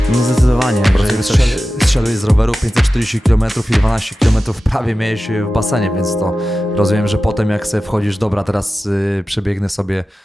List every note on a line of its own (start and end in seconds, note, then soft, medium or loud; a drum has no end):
0.00 2.30 D#4 medium
0.00 2.30 G#4 medium
0.00 2.30 C5 medium
0.04 snare soft
0.04 closed hi-hat soft
0.14 open hi-hat loud
0.14 open hi-hat medium
0.28 closed hi-hat medium
0.28 ride soft
0.38 kick loud
0.38 closed hi-hat medium
0.62 finger snap medium
0.62 open hi-hat loud
0.76 closed hi-hat soft
0.86 kick loud
0.86 clap loud
0.86 closed hi-hat medium
1.10 finger snap medium
1.10 open hi-hat medium
1.24 closed hi-hat soft
1.34 kick loud
1.34 closed hi-hat medium
1.58 open hi-hat loud
1.82 kick loud
1.82 clap loud
1.82 closed hi-hat medium
1.96 closed hi-hat soft
2.06 open hi-hat medium
2.20 closed hi-hat soft
2.30 kick loud
2.30 closed hi-hat medium
2.54 finger snap medium
2.54 open hi-hat loud
2.68 closed hi-hat soft
2.78 kick loud
2.78 clap loud
2.78 closed hi-hat medium
3.02 open hi-hat medium
3.16 closed hi-hat soft
3.26 kick loud
3.26 closed hi-hat medium
3.40 closed hi-hat soft
3.50 clap soft
3.50 open hi-hat loud
3.74 kick loud
3.74 clap loud
3.74 closed hi-hat medium
3.88 closed hi-hat soft
3.98 open hi-hat medium
4.12 closed hi-hat soft
4.22 8.02 F3 medium
4.22 kick loud
4.22 snare loud
4.22 crash medium
4.30 8.10 D#4 medium
4.38 8.18 G#4 medium
4.44 8.24 C5 medium